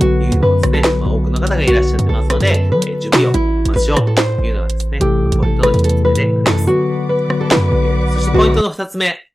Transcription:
0.00 0.31 B1 loud
0.00 0.59 D3 medium
0.00 0.60 F#3 medium
0.00 0.60 B3 medium
0.00 0.40 F#4 loud
0.00 0.61 F#4 medium
0.00 0.61 B4 loud
0.00 closed hi-hat medium
0.32 0.42 D2 loud
0.32 closed hi-hat medium
0.42 0.62 F#2 loud
0.42 0.72 B4 medium
0.61 1.03 B1 loud
0.61 1.02 D3 medium
0.61 1.02 F#3 medium
0.61 1.03 B3 medium
0.61 1.03 F#4 medium
0.61 1.04 B4 medium
0.61 cross-stick medium
0.61 closed hi-hat medium
0.74 0.83 A4 medium
0.84 1.63 B4 medium
0.84 snare loud
0.84 clap medium
0.84 closed hi-hat medium
1.03 1.65 B1 loud
1.03 1.63 D3 medium
1.03 1.64 F#3 medium
1.03 1.64 B3 medium
1.03 1.65 F#4 medium
1.03 1.65 B4 medium
1.36 closed hi-hat medium
1.47 closed hi-hat medium
1.67 1.90 B1 loud
1.67 2.07 F#4 loud
1.67 closed hi-hat medium
1.89 1.98 C2 loud
1.99 2.09 F#2 loud
1.99 closed hi-hat medium
2.09 2.39 B1 loud
2.09 2.27 A4 medium
2.30 2.48 B4 medium
2.30 cross-stick medium
2.30 closed hi-hat medium
2.40 2.73 F#2 loud
2.40 closed hi-hat medium
2.47 2.68 A4 medium
2.47 closed hi-hat medium
2.54 closed hi-hat medium
2.72 2.82 F#3 loud
2.72 3.11 B4 medium
2.82 closed hi-hat medium
3.13 3.33 B2 loud
3.13 3.31 F#4 medium
3.13 snare loud
3.13 clap medium
3.13 open hi-hat medium
3.34 3.64 A1 loud
3.34 3.73 E4 loud
3.34 closed hi-hat medium
3.65 3.75 A1 loud
3.65 closed hi-hat medium
3.76 3.96 A1 loud
3.76 4.05 B4 medium
3.97 4.37 A2 loud
3.97 cross-stick medium
3.97 closed hi-hat medium
4.07 4.16 A4 medium
4.17 4.97 C5 medium
4.17 snare loud
4.17 clap medium
4.17 closed hi-hat medium
4.38 4.98 A1 loud
4.70 closed hi-hat medium
4.80 closed hi-hat medium
4.99 5.23 A1 loud
4.99 5.59 C3 medium
4.99 5.60 E3 medium
4.99 5.60 A3 medium
4.99 5.61 E4 medium
4.99 5.40 G4 medium
4.99 5.61 A4 loud
4.99 closed hi-hat medium
5.22 5.32 C2 loud
5.32 5.42 A1 loud
5.32 closed hi-hat medium
5.42 5.72 A1 loud
5.42 5.60 A4 medium
5.62 6.02 C3 medium
5.62 6.03 E3 medium
5.62 6.03 A3 medium
5.62 6.03 E4 medium
5.62 6.04 A4 medium
5.62 5.81 B4 medium
5.62 cross-stick medium
5.62 closed hi-hat medium
5.74 6.17 E2 loud
5.74 closed hi-hat soft
5.79 closed hi-hat soft
5.84 6.02 A4 medium
5.84 closed hi-hat medium
5.89 closed hi-hat medium
6.03 6.44 C3 medium
6.03 6.44 E3 medium
6.03 6.45 A3 medium
6.03 6.45 E4 medium
6.03 6.46 A4 medium
6.03 6.44 B4 medium
6.15 6.45 A2 loud
6.15 closed hi-hat medium
6.45 6.68 F#2 loud
6.45 6.66 C3 medium
6.45 6.66 E3 medium
6.45 6.67 A3 medium
6.45 6.64 A4 medium
6.45 6.67 A4 medium
6.45 cross-stick medium
6.45 snare loud
6.45 clap medium
6.45 closed hi-hat medium
6.66 7.26 D3 medium
6.66 7.27 F#3 medium
6.66 7.27 B3 medium
6.66 7.07 F#4 loud
6.66 7.27 F#4 medium
6.66 8.61 B4 medium
6.66 7.28 B4 loud
6.66 8.61 D5 medium
6.66 8.61 F#5 medium
6.66 8.61 D6 medium
7.09 7.39 B4 medium
7.28 7.69 D3 medium
7.28 7.69 F#3 medium
7.28 7.70 B3 medium
7.28 7.70 F#4 medium
7.28 7.70 B4 medium
7.28 cross-stick medium
7.41 7.49 A4 medium
7.51 8.30 B4 medium
7.51 snare loud
7.51 clap medium
7.56 7.71 F#2 loud
7.70 8.32 B1 loud
7.70 8.30 D3 medium
7.70 8.31 F#3 medium
7.70 8.31 B3 medium
7.70 8.32 F#4 medium
7.70 8.32 B4 medium
8.32 8.57 B1 loud
8.32 8.61 D3 loud
8.32 8.61 F#3 medium
8.32 8.61 B3 medium
8.32 8.61 F#4 loud
8.32 8.61 F#4 medium
8.32 8.61 B4 loud
8.55 8.61 C2 loud

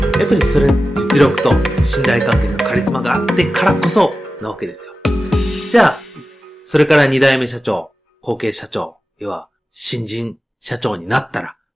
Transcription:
0.00 0.61 F#3 medium
0.00 0.61 B3 medium
0.00 0.61 D#4 medium
0.00 0.61 G#4 loud
0.00 0.11 G#4 medium
0.00 0.11 B4 medium
0.00 shaker medium
0.14 0.25 F#4 medium
0.14 0.25 A#4 medium
0.14 finger snap medium
0.14 cross-stick medium
0.14 high conga medium
0.14 low conga medium
0.14 shaker medium
0.28 high conga medium
0.28 shaker medium
0.41 0.64 F1 loud
0.41 0.52 F4 medium
0.41 0.52 G#4 medium
0.41 finger snap medium
0.41 cross-stick loud
0.41 shaker medium
0.56 high conga medium
0.56 shaker medium
0.69 1.07 F#3 loud
0.69 1.07 A#3 medium
0.69 1.08 C#4 medium
0.69 1.08 G#4 loud
0.69 kick loud
0.69 shaker medium
0.96 1.07 F4 medium
0.96 1.07 G#4 medium
0.96 high conga medium
0.96 shaker medium
1.10 1.31 F#3 medium
1.10 1.31 A#3 medium
1.10 1.31 C#4 medium
1.10 1.20 F#4 medium
1.10 1.31 G#4 medium
1.10 1.20 A#4 medium
1.10 finger snap medium
1.10 cross-stick medium
1.10 shaker medium
1.22 low conga medium
1.22 shaker medium
1.38 1.48 A#4 medium
1.38 1.47 C#5 medium
1.38 finger snap medium
1.38 cross-stick medium
1.50 1.72 F#3 medium
1.50 1.72 B3 medium
1.50 1.72 D#4 medium
1.50 1.62 F#4 medium
1.50 1.61 B4 medium
1.50 1.72 B4 medium
1.50 kick medium
1.50 high conga soft
1.50 low conga medium
1.50 shaker medium
1.65 finger snap medium
1.65 cross-stick medium
1.65 shaker medium
1.77 kick medium
1.77 low conga medium
1.77 shaker medium
1.93 2.02 G#4 medium
1.93 2.01 B4 medium
2.04 finger snap medium
2.04 cross-stick medium
2.04 high conga medium
2.04 shaker medium
2.20 2.29 A#4 medium
2.20 2.29 C#5 medium
2.20 shaker medium
2.32 finger snap medium
2.32 kick loud
2.32 cross-stick medium
2.32 high conga medium
2.32 low conga medium
2.32 shaker medium
2.49 high conga medium
2.59 2.71 B4 medium
2.59 2.70 D#5 medium
2.59 finger snap medium
2.59 cross-stick medium
2.59 shaker medium
2.74 high conga medium
2.74 shaker medium
2.87 3.26 F3 medium
2.87 3.26 A#3 medium
2.87 3.26 C#4 medium
2.87 3.26 A#4 loud
2.87 shaker medium
3.14 3.25 F4 soft
3.14 3.25 G#4 medium
3.14 high conga medium
3.14 shaker medium
3.29 3.49 F3 medium
3.29 3.49 A#3 medium
3.29 3.49 C#4 medium
3.29 3.38 F#4 medium
3.29 3.38 A#4 medium
3.29 3.49 A#4 medium
3.29 finger snap medium
3.29 cross-stick medium
3.29 shaker medium
3.41 low conga medium
3.41 shaker medium
3.56 3.66 A#4 medium
3.56 3.65 C#5 medium
3.56 finger snap medium
3.56 cross-stick medium
3.68 3.90 F3 medium
3.68 3.90 A#3 medium
3.68 3.90 C#4 medium
3.68 3.80 F#4 medium
3.68 3.90 A#4 medium
3.68 3.79 A#4 medium
3.68 high conga soft
3.68 low conga medium
3.68 shaker medium
3.83 finger snap medium
3.83 cross-stick medium
3.83 shaker medium
5.05 5.21 F#3 medium
5.05 5.21 A#3 medium
5.05 5.21 C#4 medium
5.05 5.22 F#4 medium
5.05 5.22 G#4 loud
5.05 kick medium
5.05 snare medium
5.05 high conga medium
5.32 8.35 F#3 medium
5.32 8.35 A#3 medium
5.32 8.35 C#4 medium
5.32 6.65 F#4 medium
5.32 8.36 G#4 loud
5.32 kick loud
5.32 crash medium
5.32 high conga medium

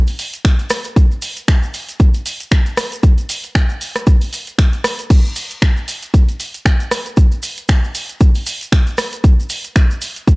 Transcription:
0.07 open hi-hat medium
0.07 maracas soft
0.19 open hi-hat loud
0.19 maracas medium
0.33 closed hi-hat medium
0.33 maracas soft
0.45 finger snap loud
0.45 kick loud
0.45 maracas soft
0.59 closed hi-hat medium
0.59 maracas soft
0.70 cross-stick medium
0.70 open hi-hat loud
0.70 maracas loud
0.84 closed hi-hat medium
0.84 maracas soft
0.96 kick loud
0.96 maracas medium
1.11 maracas soft
1.22 open hi-hat loud
1.22 maracas medium
1.36 closed hi-hat medium
1.36 maracas soft
1.48 finger snap loud
1.48 kick loud
1.48 maracas soft
1.63 maracas soft
1.74 open hi-hat loud
1.74 maracas medium
1.89 closed hi-hat medium
1.89 maracas soft
2.00 kick loud
2.00 maracas medium
2.14 closed hi-hat medium
2.14 maracas soft
2.26 open hi-hat loud
2.26 maracas medium
2.40 closed hi-hat medium
2.40 maracas soft
2.51 finger snap loud
2.51 kick loud
2.51 maracas medium
2.66 closed hi-hat medium
2.66 maracas soft
2.77 cross-stick medium
2.77 open hi-hat loud
2.77 maracas medium
2.92 closed hi-hat medium
2.92 maracas soft
3.03 kick loud
3.03 maracas medium
3.18 closed hi-hat soft
3.18 maracas soft
3.29 open hi-hat loud
3.29 maracas loud
3.44 closed hi-hat medium
3.44 maracas soft
3.55 finger snap loud
3.55 kick loud
3.55 maracas medium
3.69 maracas soft
3.81 open hi-hat loud
3.81 maracas medium
3.96 cross-stick medium
3.96 closed hi-hat medium
3.96 maracas soft
4.07 kick loud
4.07 maracas medium
4.21 open hi-hat medium
4.21 maracas soft
4.33 open hi-hat loud
4.33 maracas loud
4.47 closed hi-hat medium
4.47 maracas soft
4.59 finger snap loud
4.59 kick loud
4.59 maracas medium
4.73 closed hi-hat medium
4.73 maracas soft
4.84 cross-stick medium
4.84 open hi-hat loud
4.84 maracas medium
4.99 closed hi-hat medium
4.99 maracas soft
5.10 kick loud
5.10 crash medium
5.10 maracas medium
5.25 maracas soft
5.36 open hi-hat loud
5.36 maracas loud
5.51 closed hi-hat medium
5.51 maracas soft
5.62 finger snap loud
5.62 kick loud
5.62 maracas medium
5.77 maracas soft
5.88 open hi-hat loud
5.88 maracas loud
6.02 closed hi-hat medium
6.02 maracas soft
6.14 kick loud
6.14 maracas medium
6.28 closed hi-hat medium
6.28 maracas soft
6.40 open hi-hat loud
6.40 maracas medium
6.54 closed hi-hat medium
6.54 maracas soft
6.65 finger snap loud
6.65 kick loud
6.65 maracas soft
6.80 closed hi-hat medium
6.80 maracas soft
6.91 cross-stick medium
6.91 open hi-hat loud
6.91 maracas medium
7.06 closed hi-hat medium
7.06 maracas soft
7.17 kick loud
7.17 maracas medium
7.32 maracas soft
7.42 open hi-hat loud
7.42 maracas medium
7.57 closed hi-hat medium
7.57 maracas soft
7.68 finger snap loud
7.68 kick loud
7.68 maracas medium
7.84 maracas soft
7.95 open hi-hat loud
7.95 maracas medium
8.09 closed hi-hat medium
8.09 maracas soft
8.20 kick loud
8.20 maracas medium
8.35 open hi-hat medium
8.35 maracas soft
8.46 open hi-hat loud
8.46 maracas loud
8.61 closed hi-hat medium
8.61 maracas soft
8.72 finger snap loud
8.72 kick loud
8.72 maracas medium
8.87 closed hi-hat medium
8.87 maracas soft
8.98 cross-stick medium
8.98 open hi-hat loud
8.98 maracas loud
9.13 closed hi-hat medium
9.13 maracas soft
9.24 kick loud
9.24 maracas medium
9.40 maracas soft
9.50 open hi-hat loud
9.50 maracas medium
9.64 closed hi-hat medium
9.64 maracas soft
9.76 finger snap loud
9.76 kick loud
9.76 maracas medium
9.91 maracas soft
10.01 open hi-hat loud
10.01 maracas medium
10.16 closed hi-hat medium
10.16 maracas soft
10.27 kick loud
10.27 maracas medium

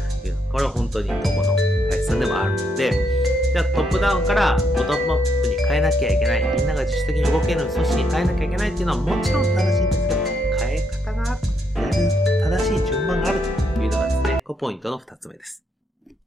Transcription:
0.00 0.18 G1 medium
0.10 shaker soft
0.25 0.68 G1 medium
0.25 shaker soft
0.58 shaker medium
0.76 1.18 G1 medium
0.76 kick medium
0.76 shaker soft
0.92 shaker soft
1.08 1.20 F3 medium
1.08 1.20 A3 medium
1.08 1.20 C4 medium
1.08 1.21 D4 medium
1.08 1.21 G4 medium
1.25 1.77 G2 medium
1.25 1.59 D5 medium
1.25 kick medium
1.25 shaker medium
1.43 shaker soft
1.58 2.21 A4 medium
1.58 shaker soft
1.76 2.18 G1 medium
1.92 shaker medium
2.07 2.88 F3 medium
2.07 2.89 A3 medium
2.07 2.90 C4 medium
2.07 2.90 D4 medium
2.07 kick medium
2.07 shaker soft
2.12 2.91 B4 medium
2.25 2.73 G4 medium
2.25 shaker soft
2.42 2.53 G2 medium
2.58 shaker medium
2.76 shaker soft
2.91 3.35 C2 loud
2.91 3.26 B4 medium
2.91 kick loud
2.91 shaker soft
3.25 3.93 C5 medium
3.25 shaker medium
3.42 3.84 C2 medium
3.42 shaker soft
3.58 shaker soft
3.74 4.71 E3 medium
3.74 4.71 G3 medium
3.74 4.72 B3 medium
3.74 4.72 C4 medium
3.78 4.73 G4 medium
3.91 4.44 G1 medium
3.91 4.90 B4 medium
3.91 kick loud
3.91 shaker medium
4.10 shaker soft
4.25 shaker soft
4.43 4.84 C2 medium
4.58 kick medium
4.58 shaker medium
4.74 4.93 E3 medium
4.74 4.93 G3 medium
4.74 4.94 B3 medium
4.74 4.94 C4 medium
4.74 4.94 G4 medium
4.74 shaker soft
4.92 5.60 B4 medium
4.92 shaker soft
5.09 5.51 C2 medium
5.25 shaker medium
5.44 shaker soft
5.58 6.02 C2 loud
5.58 6.27 D5 medium
5.58 shaker soft
5.91 shaker medium
6.09 6.51 C2 medium
6.09 kick medium
6.09 shaker soft
6.25 6.88 C5 medium
6.25 shaker soft
6.41 6.53 E3 medium
6.41 6.53 G3 medium
6.41 6.54 B3 medium
6.41 6.54 C4 medium
6.41 6.54 G4 medium
6.58 7.11 G1 medium
6.58 kick medium
6.58 shaker medium
6.77 shaker soft
6.92 7.88 B4 medium
6.92 shaker soft
7.09 7.51 C2 medium
7.23 7.71 E3 medium
7.23 7.71 G3 medium
7.23 7.72 B3 medium
7.23 7.72 C4 medium
7.23 7.72 A4 medium
7.23 shaker medium
7.43 kick medium
7.43 shaker soft
7.58 shaker soft
7.75 8.18 C2 medium
7.75 7.87 E3 medium
7.75 7.87 G3 medium
7.75 7.88 B3 medium
7.75 7.88 C4 medium
7.75 7.88 A4 medium
7.89 9.04 F3 medium
7.89 9.05 A3 medium
7.89 9.05 C4 medium
7.89 9.06 D4 medium
7.89 shaker medium
7.93 9.06 G4 medium
8.10 shaker soft
8.25 8.68 G1 loud
8.25 kick loud
8.25 shaker soft
8.58 shaker medium
8.76 9.18 G1 medium
8.76 shaker soft
8.92 shaker soft
9.07 10.04 F3 medium
9.07 10.05 A3 medium
9.07 10.05 C4 medium
9.07 10.06 D4 medium
9.12 10.06 G4 medium
9.25 9.78 G2 loud
9.25 9.56 C5 medium
9.25 kick medium
9.25 shaker medium
9.44 shaker soft
9.59 10.27 D5 loud
9.59 shaker soft
9.76 10.18 G1 medium
9.91 kick medium
9.91 shaker medium
10.09 10.27 F3 medium
10.09 10.27 A3 medium
10.09 10.28 C4 medium
10.09 10.28 D4 medium
10.09 10.28 G4 medium
10.09 shaker soft
10.25 10.73 C5 medium
10.25 shaker soft
10.43 10.85 G1 loud
10.59 shaker medium
10.77 shaker soft
10.91 11.35 G1 loud
10.91 shaker soft
11.25 shaker medium
11.43 11.85 G1 medium
11.43 kick medium
11.43 shaker soft
11.58 shaker soft
11.75 11.87 F3 medium
11.75 11.87 A3 medium
11.75 11.87 C4 medium
11.75 11.88 D4 medium
11.75 11.88 G4 medium
11.92 12.44 G2 medium
11.92 12.26 D5 loud
11.92 kick medium
11.92 shaker medium
12.10 shaker soft
12.25 12.94 A4 medium
12.25 shaker soft
12.43 12.85 G1 medium
12.57 13.05 F3 medium
12.57 13.05 A3 medium
12.57 13.05 C4 medium
12.57 13.06 D4 medium
12.57 13.06 A4 medium
12.57 shaker medium
12.77 kick medium
12.77 shaker soft
12.92 13.40 G4 medium
12.92 shaker soft
13.08 13.51 D1 medium
13.08 13.21 F3 medium
13.08 13.21 A3 medium
13.08 13.21 C4 medium
13.08 13.21 D4 medium
13.08 13.22 A4 medium
13.23 14.38 E3 medium
13.23 14.38 G3 medium
13.23 14.39 B3 medium
13.23 14.39 C4 medium
13.23 shaker medium
13.27 14.39 G4 medium
13.44 shaker soft
13.58 14.02 C2 medium
13.58 14.39 C3 medium
13.58 14.39 E4 medium
13.58 14.39 B4 medium
13.58 kick loud
13.58 shaker soft
13.76 high conga medium
13.92 14.23 E5 medium
13.92 shaker medium
14.10 14.39 C2 medium
14.10 shaker soft
14.25 14.39 E5 medium
14.25 cross-stick loud
14.25 shaker soft

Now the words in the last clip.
という。これは本当にどこの会社さんでもあるので、じゃあトップダウンからボトムアップに変えなきゃいけない。みんなが自主的に動ける組織に変えなきゃいけないっていうのはもちろん正しいんですけど、変え方があると。やる正しい順番があるというのがですね、こポイントの二つ目です。